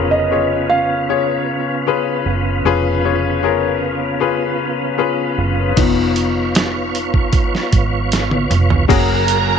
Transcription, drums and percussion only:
5.77 kick, closed hi-hat, crash
6.16 closed hi-hat
6.55 snare, closed hi-hat
6.95 closed hi-hat
7.14 kick
7.33 kick, closed hi-hat
7.55 snare
7.73 kick, closed hi-hat
8.12 snare, closed hi-hat
8.31 high tom
8.51 closed hi-hat, mid tom
8.70 floor tom
8.90 kick, closed hi-hat, crash
9.28 closed hi-hat

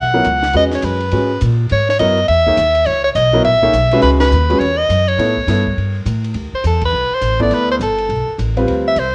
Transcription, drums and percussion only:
0.24 hi-hat pedal, ride
0.43 snare
0.53 ride
0.71 snare, ride
0.82 hi-hat pedal, ride
1.00 ride
1.11 ride
1.41 hi-hat pedal, ride
1.69 ride
1.89 snare
1.99 hi-hat pedal, ride
2.18 ride
2.28 ride
2.46 kick
2.57 hi-hat pedal, ride
2.75 ride
2.86 ride
3.15 hi-hat pedal, ride
3.44 ride
3.63 kick
3.73 hi-hat pedal, ride
3.91 ride
4.02 snare, ride
4.20 snare, ride
4.32 hi-hat pedal
4.50 ride
4.61 ride
4.90 hi-hat pedal, ride
5.08 ride
5.19 ride
5.37 kick
5.48 snare, hi-hat pedal, ride
5.66 kick, ride
5.78 ride
6.06 hi-hat pedal, ride
6.24 ride
6.34 ride
6.64 hi-hat pedal, ride
6.82 kick, ride
7.21 hi-hat pedal, ride
7.40 kick, ride
7.51 ride
7.81 hi-hat pedal, ride
7.98 ride
8.09 ride
8.39 hi-hat pedal, ride
8.57 ride
8.68 ride
8.96 hi-hat pedal, ride

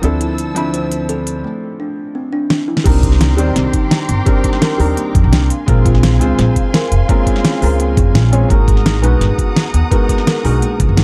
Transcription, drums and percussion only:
0.03 closed hi-hat
0.21 closed hi-hat
0.38 closed hi-hat
0.56 closed hi-hat
0.74 closed hi-hat
0.92 closed hi-hat
1.09 closed hi-hat
1.27 closed hi-hat
2.50 snare
2.77 snare
2.86 kick, closed hi-hat, crash
3.03 kick, closed hi-hat
3.12 snare
3.21 snare, closed hi-hat
3.38 closed hi-hat
3.56 snare, closed hi-hat
3.74 kick, closed hi-hat
3.91 snare, closed hi-hat
4.09 closed hi-hat
4.26 kick, closed hi-hat
4.44 kick, closed hi-hat
4.53 snare
4.62 snare, closed hi-hat
4.80 open hi-hat
4.97 closed hi-hat
5.15 kick, closed hi-hat
5.33 snare, closed hi-hat
5.50 closed hi-hat
5.68 kick, closed hi-hat
5.86 kick, closed hi-hat
5.95 snare
6.03 snare, closed hi-hat
6.21 closed hi-hat
6.39 snare, closed hi-hat
6.56 kick, closed hi-hat
6.74 snare, closed hi-hat
6.92 closed hi-hat
7.09 kick, closed hi-hat
7.27 kick, closed hi-hat
7.36 snare
7.45 snare, closed hi-hat
7.62 open hi-hat
7.80 closed hi-hat
7.97 kick, closed hi-hat
8.15 snare, closed hi-hat
8.33 closed hi-hat
8.50 kick, closed hi-hat
8.68 kick, closed hi-hat
8.77 snare
8.86 snare, closed hi-hat
9.04 closed hi-hat
9.21 snare, closed hi-hat
9.38 kick, closed hi-hat
9.56 snare, closed hi-hat
9.74 closed hi-hat
9.91 kick, closed hi-hat
10.09 kick, closed hi-hat
10.18 snare
10.27 snare, closed hi-hat
10.45 open hi-hat
10.62 closed hi-hat
10.80 kick, closed hi-hat
10.97 snare, closed hi-hat

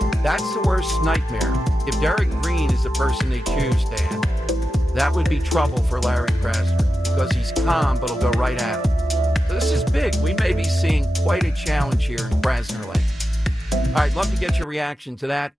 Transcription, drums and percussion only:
0.01 high conga, cabasa
0.13 finger snap, kick, cabasa
0.27 cabasa
0.38 open hi-hat, high conga, cabasa
0.52 cabasa
0.64 kick, cabasa
0.78 cabasa
0.88 open hi-hat, cabasa
1.03 cabasa
1.14 finger snap, kick, cabasa
1.28 cabasa
1.41 open hi-hat, cabasa
1.54 mid tom, cabasa
1.66 kick, cabasa
1.80 cabasa
1.92 open hi-hat, high conga, cabasa
2.06 cabasa
2.18 finger snap, kick, cabasa
2.31 high conga, cabasa
2.43 open hi-hat, cabasa
2.58 cabasa
2.69 kick, cabasa
2.82 cabasa
2.95 open hi-hat, cabasa
3.09 cabasa
3.20 finger snap, kick, cabasa
3.34 cabasa
3.46 open hi-hat, cabasa
3.59 mid tom, cabasa
3.72 kick, cabasa
3.86 cabasa
3.97 open hi-hat, cabasa
4.11 high conga, cabasa
4.23 finger snap, kick, cabasa
4.37 cabasa
4.48 open hi-hat, high conga, cabasa
4.62 cabasa
4.74 kick, cabasa
4.88 cabasa
4.99 open hi-hat, cabasa
5.13 cabasa
5.26 finger snap, kick, cabasa
5.40 cabasa
5.51 open hi-hat, cabasa
5.65 mid tom, cabasa
5.77 kick, cabasa
5.91 cabasa
6.03 open hi-hat, high conga, cabasa
6.16 cabasa
6.28 finger snap, kick, cabasa
6.42 high conga, cabasa
6.54 open hi-hat, cabasa
6.68 cabasa
6.79 kick, cabasa
6.94 cabasa
7.05 open hi-hat, cabasa
7.19 cabasa
7.31 finger snap, kick, cabasa
7.44 cabasa
7.56 open hi-hat, cabasa
7.70 mid tom, cabasa
7.82 kick, cabasa
7.96 cabasa
8.08 open hi-hat, cabasa
8.21 high conga, cabasa
8.33 finger snap, kick, cabasa
8.46 cabasa
8.59 open hi-hat, high conga, cabasa
8.73 cabasa
8.84 kick, cabasa
8.99 cabasa
9.10 open hi-hat, cabasa
9.24 cabasa
9.36 finger snap, kick, cabasa
9.49 cabasa
9.61 open hi-hat, cabasa
9.75 mid tom, cabasa
9.87 kick, cabasa
10.00 cabasa
10.13 open hi-hat, high conga, cabasa
10.26 cabasa
10.38 finger snap, kick, cabasa
10.51 high conga, cabasa
10.64 open hi-hat, cabasa
10.78 cabasa
10.89 kick, cabasa
11.03 cabasa
11.15 open hi-hat, cabasa
11.28 cabasa
11.41 finger snap, kick, cabasa
11.55 cabasa
11.66 open hi-hat, cabasa
11.80 mid tom, cabasa
11.92 kick, cabasa
12.06 cabasa
12.18 open hi-hat, mid tom, cabasa
12.31 high conga, cabasa
12.44 finger snap, kick, cabasa
12.57 cabasa
12.69 open hi-hat, high conga, cabasa
12.83 cabasa
12.95 kick, ride, cabasa
13.08 cabasa
13.20 open hi-hat, cabasa
13.33 cabasa
13.46 finger snap, kick, ride, cabasa
13.60 cabasa
13.72 open hi-hat, cabasa
13.84 mid tom, cabasa
13.97 kick, ride, cabasa
14.11 cabasa
14.22 open hi-hat, high conga, cabasa
14.36 cabasa
14.49 finger snap, kick, ride, cabasa

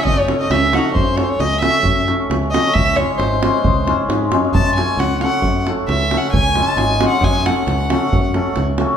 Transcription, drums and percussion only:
0.07 davul low
0.19 davul high
0.28 davul high
0.41 davul high
0.51 davul high
0.73 davul high
0.86 davul high
0.96 davul low
1.18 davul high
1.40 davul high
1.54 davul high
1.62 davul high
1.85 davul low
2.08 davul high
2.31 davul high
2.43 davul high
2.54 davul high
2.75 davul low
2.97 davul high
3.20 davul high
3.33 davul high
3.43 davul high
3.65 davul low
3.88 davul high
4.01 davul high
4.10 davul high
4.32 davul high
4.45 davul high
4.55 davul low
4.78 davul high
5.00 davul high
5.12 davul high
5.21 davul high
5.44 davul low
5.67 davul high
5.89 davul high
6.01 davul high
6.11 davul high
6.34 davul low
6.55 davul high
6.78 davul high
6.90 davul high
7.01 davul high
7.23 davul low
7.36 davul high
7.46 davul high
7.68 davul high
7.81 davul high
7.90 davul high
8.03 davul high
8.13 davul low
8.34 davul high
8.56 davul high
8.78 davul high

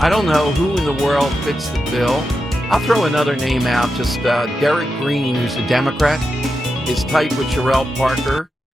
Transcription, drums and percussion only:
0.01 kick
0.12 closed hi-hat
0.34 snare, closed hi-hat
0.55 kick, closed hi-hat
0.77 kick, closed hi-hat
0.99 closed hi-hat
1.21 snare, closed hi-hat
1.32 kick
1.42 closed hi-hat
1.64 closed hi-hat
1.75 kick
1.86 closed hi-hat
2.08 snare, closed hi-hat
2.30 kick, closed hi-hat
2.52 kick, closed hi-hat
2.73 kick, closed hi-hat
2.86 snare
2.95 snare, closed hi-hat
3.17 closed hi-hat
3.39 closed hi-hat
3.50 kick
3.60 closed hi-hat
3.73 snare
3.82 snare, closed hi-hat
4.04 kick, snare, closed hi-hat
6.00 kick, crash
6.21 kick, closed hi-hat
6.43 snare, closed hi-hat
6.55 snare
6.64 closed hi-hat
6.86 closed hi-hat
6.97 kick
7.09 closed hi-hat
7.30 snare, closed hi-hat
7.52 kick, snare, closed hi-hat
7.74 kick, closed hi-hat
7.95 closed hi-hat
8.08 snare
8.17 snare, closed hi-hat
8.28 kick, snare

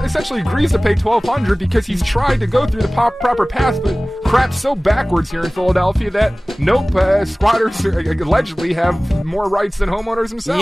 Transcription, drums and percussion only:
0.07 snare
0.18 snare, closed hi-hat
0.33 snare, closed hi-hat
0.45 closed hi-hat
0.71 kick, closed hi-hat
0.97 kick, closed hi-hat
1.12 snare
1.23 snare, closed hi-hat
1.37 closed hi-hat
1.49 kick, closed hi-hat
1.76 kick, closed hi-hat
1.90 snare
2.01 kick, closed hi-hat
2.17 snare
2.28 snare, closed hi-hat
2.42 closed hi-hat
2.55 snare, closed hi-hat
2.68 kick
2.81 kick, snare, crash
3.59 kick, snare
3.85 kick, snare
4.25 kick, snare
4.38 kick, snare, crash
4.90 kick, closed hi-hat
5.16 kick, closed hi-hat
5.43 snare, closed hi-hat
5.57 closed hi-hat
5.68 kick, closed hi-hat
5.95 kick, closed hi-hat
6.10 snare
6.21 kick, closed hi-hat
6.36 snare
6.48 snare, closed hi-hat
6.63 closed hi-hat
6.75 snare, closed hi-hat
6.88 kick
7.01 kick, closed hi-hat
7.27 closed hi-hat
7.41 kick, snare
7.52 snare, closed hi-hat
7.67 closed hi-hat
7.79 closed hi-hat
7.93 kick
8.05 closed hi-hat
8.20 snare
8.31 kick, closed hi-hat
8.46 snare
8.57 snare, closed hi-hat
8.71 snare, closed hi-hat
8.84 closed hi-hat
9.10 kick, closed hi-hat

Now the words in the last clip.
essentially agrees to pay 1200 because he's tried to go through the pop- proper path, but crap's so backwards here in Philadelphia that, nope, uh, squatters allegedly have more rights than homeowners themselves.